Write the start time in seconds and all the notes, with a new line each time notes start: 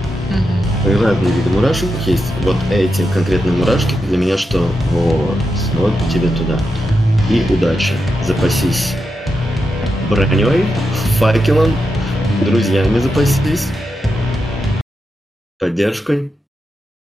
Already playing: B0 B1
0.04 kick, open hi-hat
0.34 G1 G2, kick
0.63 C#1 C#2, kick, open hi-hat
0.93 B0 B1
1.23 snare, open hi-hat
1.52 A1 A2, kick
1.82 open hi-hat
2.12 B0 B1, kick, snare
2.42 B0 B1, kick, open hi-hat
2.72 G1 G2
3.02 open hi-hat
3.32 B0 B1, kick
3.61 C#1 C#2, snare, open hi-hat
3.91 B0 B1
4.21 open hi-hat
4.50 B0 B1, kick, snare
4.80 kick, open hi-hat
5.10 G1 G2, kick
5.40 C#1 C#2, kick, open hi-hat
5.69 B0 B1
5.99 E1 E2, kick, snare, open hi-hat
6.59 B0 B1, kick, open hi-hat
6.89 A1 A2, kick
7.18 B0 B1, kick, crash
7.47 G1 G2, kick, ride
7.78 ride
7.95 snare
8.07 B0 B1, kick, ride
8.37 C#1 C#2, snare, ride
8.67 B0 B1, ride
8.97 ride
9.26 B0 B1, kick, ride
9.57 kick, ride
9.86 G1 G2, kick, ride
10.15 C#1 C#2, kick, ride
10.32 snare
10.45 B0 B1, ride
10.75 snare, ride
11.05 A1 A2, kick, ride
11.35 ride
11.65 B0 B1, kick, ride
11.95 B0 B1, kick, ride
12.24 G1 G2, ride
12.55 ride
12.85 B0 B1, kick, ride
13.14 C#1 C#2, snare, ride
13.44 B0 B1, ride
13.74 ride
14.04 B0 B1, kick, ride
14.34 kick, ride
14.64 G1 G2, kick, ride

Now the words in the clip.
Мгм. Разные виды мурашек есть. Вот эти конкретные мурашки для меня, что вот, вот тебе туда. И удачи. Запасись броней, факелом, друзьями запасись, поддержкой,